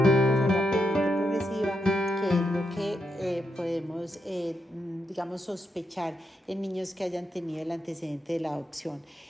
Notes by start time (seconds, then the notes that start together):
Already playing: C3 E4 G4 C5
0.04 G3
0.49 G3
0.72 A4
0.95 D4
1.40 muted nylon-string guitar stroke
1.64 G4
1.86 G3
2.30 F3
2.54 G4
2.76 E3
3.01 D3
3.21 C3
3.44 E4
3.56 G4
4.12 G3
4.36 A4
4.57 D4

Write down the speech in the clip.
precoz o rápidamente progresiva, que es lo que eh, podemos, eh, mm, digamos, sospechar en niños que hayan tenido el antecedente de la adopción.